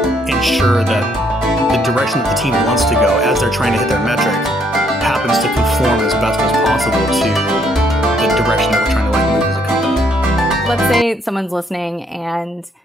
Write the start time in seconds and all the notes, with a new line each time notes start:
Already playing: E5
0.03 C2 C3 E4
0.31 E3 G3 C4 E4 G4 C5 G5
0.46 C4 E4
0.59 F2 G2 G4
0.75 E4
0.86 A#2 C4 E4 C5 G5
1.02 G4 G#5
1.14 A1 A2 E3 A5
1.30 A3 C#5
1.41 E3 A3 C#4 E4 C#5 E5 A5
1.56 E3 C#4 E4 A5
1.69 E2 A#2 E4 G5
1.85 G4
1.97 A2 A3 E4 C#5 A5
2.12 G4 F5
2.25 G1 G2 D3 E5
2.39 G3 G4
2.51 G3 A#3 D4 G4 A#4 D5 G5
2.67 D3 D5
2.79 D2 D3 F5
2.94 A3 D5
3.06 D3 A3 D4 F4 D5 A5
3.23 D3 D4 F4
3.34 G1 G2 G3
3.62 G3 A#3 D4 G4 D5 G5
3.77 G4
3.90 D2 D3 D4
4.05 D4
4.17 G3 A#3 D4 G4 D5 G5 C6
4.33 D4 A5
4.45 G1 G2 G3 A#5
4.60 D4 G5
4.72 G3 A#3 D4 G4 D5 F5 G5
4.88 D4 G4 E5
5.01 D2 D3 D4 D5
5.15 D4 C5
5.28 G3 A#3 D4 G4 A#4 D5 G5
5.42 D4 G4 G#4
5.56 D2 D3 A3 A4
5.70 D4 A#4
5.83 D3 A3 D4 F4 G4 C5 D5 A5
5.98 D4 F4 F5
6.11 A1 A2 A3
6.26 D4
6.38 D3 A3 D4 F4 D5 A5
6.52 D4 F4 A5
6.65 C2 C3 G3 G5
6.80 E4 F5
6.92 E3 G3 C4 E4 G4 C5 E5 G5
7.08 G3 C4 E4 D5
7.20 G1 G2 E4 E5
7.35 G4 D5
7.47 E3 G3 C4 E4 C5 G5
7.63 C4 E4 A#4
7.75 D2 D3 A3 A4
7.90 D4 A#4
8.03 D3 A3 D4 F4 G4 C5 D5 A5
8.18 A3 D5
8.30 A1 E3 D4 F5
8.45 G4 A4
8.57 D3 A3 F4 D5 A5
8.73 D4 F5
8.86 C2 C3 E4 E5
9.00 G3
9.13 E3 G3 C4 E4 G4 C5 G5
9.28 C4
9.40 G1 G2 G4
9.55 C4
9.67 E3 G3 C4 E4 C5 G5
9.83 G3 C4 E4 D#5
9.96 C2 C3 E4 E5
10.11 G3
10.22 E3 G3 C4 E4 G4 C5 G5
10.38 C4 A5
10.50 G1 G2 G4 A#5
10.65 C4 D5
10.78 E3 G3 C4 E4 C5 G5
10.93 G3 C6